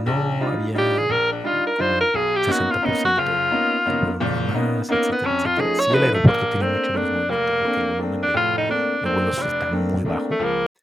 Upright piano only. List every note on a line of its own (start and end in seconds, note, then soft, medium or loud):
0.06 0.36 A#1 medium
0.40 0.64 G3 medium
0.40 0.64 D4 medium
0.40 0.64 D#4 medium
0.40 0.64 F4 medium
0.74 0.98 G3 medium
0.74 0.98 D4 medium
0.74 0.98 D#4 medium
0.74 0.98 F4 medium
1.09 1.39 A#1 medium
1.44 1.67 G3 medium
1.44 1.67 D4 medium
1.44 1.67 D#4 soft
1.44 1.67 F4 medium
1.78 2.01 G3 medium
1.78 2.02 D4 medium
1.78 2.02 D#4 medium
1.78 2.02 F4 medium
2.14 2.43 B1 medium
2.48 2.71 A#3 medium
2.48 2.71 B3 soft
2.48 2.71 C#4 medium
2.48 2.71 D#4 medium
2.82 3.05 A#3 medium
2.82 3.05 B3 medium
2.82 3.05 C#4 medium
2.82 3.05 D#4 medium
3.17 3.46 F#1 medium
3.51 3.74 A#3 medium
3.51 3.74 B3 medium
3.51 3.74 C#4 medium
3.51 3.74 D#4 medium
3.86 4.08 A#3 medium
3.86 4.08 B3 medium
3.86 4.09 C#4 medium
3.86 4.09 D#4 medium
4.20 4.50 F#1 medium
4.20 4.50 A#2 medium
4.54 4.77 A#3 medium
4.54 4.77 B3 medium
4.54 4.78 C#4 soft
4.54 4.77 D#4 medium
4.89 5.12 A#3 medium
4.89 5.12 B3 medium
4.89 5.12 C#4 medium
4.89 5.12 D#4 medium
5.23 5.53 F2 medium
5.57 5.80 F3 medium
5.57 5.80 A3 soft
5.57 5.80 C#4 medium
5.57 5.80 D#4 medium
5.90 6.14 F3 medium
5.90 6.14 A3 medium
5.90 6.14 C#4 medium
5.90 6.14 D#4 medium
6.26 6.56 A#1 medium
6.60 6.83 A3 medium
6.60 6.83 A#3 soft
6.60 6.84 C4 soft
6.60 6.84 D4 medium
6.94 7.18 A3 medium
6.94 7.18 A#3 soft
6.94 7.18 C4 soft
6.94 7.18 D4 medium
7.29 7.59 F1 medium
7.65 7.87 A3 medium
7.65 7.88 A#3 soft
7.65 7.88 C4 soft
7.65 7.88 D4 medium
7.98 8.22 A3 soft
7.98 8.22 A#3 soft
7.98 8.22 C4 soft
7.98 8.22 D4 medium
8.34 8.64 F1 medium
8.34 8.64 A2 medium
8.69 8.91 A3 medium
8.69 8.92 A#3 soft
8.69 8.92 C4 soft
8.69 8.92 D4 medium
9.03 9.26 A3 soft
9.03 9.26 A#3 soft
9.03 9.26 C4 soft
9.03 9.26 D4 medium
9.37 9.67 F1 medium
9.72 9.95 A3 medium
9.72 9.95 A#3 soft
9.72 9.95 C4 soft
9.72 9.95 D4 medium
10.05 10.29 A3 medium
10.05 10.29 A#3 soft
10.05 10.29 C4 soft
10.05 10.29 D4 medium
10.39 10.66 C#2 medium
10.39 10.66 F3 medium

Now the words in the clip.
no, había como el 60% del vuelo nada más, etcétera, etcétera. Sí, el aeropuerto tiene mucho menos movimiento porque el volumen de, de vuelos está muy bajo,